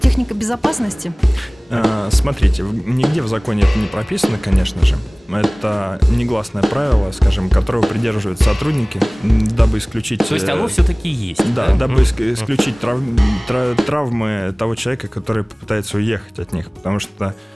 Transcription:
0.04 kick, open hi-hat
0.63 snare, open hi-hat
1.23 kick, open hi-hat
1.83 snare, open hi-hat
2.13 kick
2.42 kick, open hi-hat
3.02 snare, open hi-hat
3.61 kick, crash
4.22 snare, open hi-hat
4.52 kick
4.82 kick, open hi-hat
5.42 snare, open hi-hat
6.02 kick, open hi-hat
6.62 snare, open hi-hat
6.92 kick
7.22 kick, open hi-hat
7.51 kick
7.81 snare, open hi-hat
8.41 kick, crash
9.00 snare, open hi-hat
9.30 kick
9.59 kick, open hi-hat
10.19 snare, open hi-hat
10.79 kick, open hi-hat
11.38 snare, open hi-hat
11.68 kick
11.97 kick, open hi-hat
12.58 snare, open hi-hat
13.18 kick, crash
13.77 snare, open hi-hat

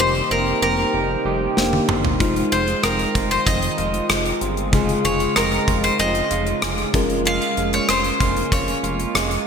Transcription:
Already playing: C3 D#3 G3 A#3 D#4 G4 C5
0.00 F1 A#3 C5
0.31 F1 C4 A#4
0.62 F1 G4 A#4
0.94 F1 C4
1.25 F1 G4
1.57 F1 A#3 D4 G4 C5, snare
1.63 D#4
1.73 high tom
1.89 G1 C4, mid tom
2.05 floor tom
2.19 F1 D#3 G#3 D#4 F4 C5, kick, closed hi-hat
2.36 closed hi-hat
2.52 F1 G#3 C5, closed hi-hat
2.68 closed hi-hat
2.83 F1 C4 A#4, cross-stick, closed hi-hat
2.99 closed hi-hat
3.15 F1 F4, kick, closed hi-hat
3.31 C5, closed hi-hat
3.46 F1 C4 D#5, kick, closed hi-hat
3.62 closed hi-hat
3.78 F1 F4, closed hi-hat
3.94 closed hi-hat
4.09 F1 G#3, cross-stick, closed hi-hat
4.25 closed hi-hat
4.41 G1 C4, closed hi-hat
4.57 closed hi-hat
4.72 F1 C#3 G#3 F4 G#4, kick, closed hi-hat
4.89 closed hi-hat
5.04 F1 G#3 C#5, closed hi-hat
5.20 closed hi-hat
5.36 F1 C4 A#4, cross-stick, closed hi-hat
5.52 closed hi-hat
5.68 F1 F4, kick, closed hi-hat
5.84 C5, closed hi-hat
5.99 F1 C4 D#5, closed hi-hat
6.15 closed hi-hat
6.31 F1 F4, closed hi-hat
6.47 closed hi-hat
6.62 F1 G#3, cross-stick, closed hi-hat
6.78 closed hi-hat
6.93 F1 G#3 A#3 C#4 F4 A#4, kick, closed hi-hat
7.10 closed hi-hat
7.25 G#3 F4 F5, closed hi-hat
7.42 closed hi-hat
7.57 F1 G#3, closed hi-hat
7.73 C#5, closed hi-hat
7.89 F1 C#4 C5, cross-stick, closed hi-hat
8.04 closed hi-hat
8.20 F1 F4, kick, closed hi-hat
8.37 closed hi-hat
8.52 F1 C#4 C#5, kick, closed hi-hat
8.68 closed hi-hat
8.83 F1 F4, closed hi-hat
9.00 closed hi-hat
9.15 F1 G#3, cross-stick, closed hi-hat
9.31 closed hi-hat

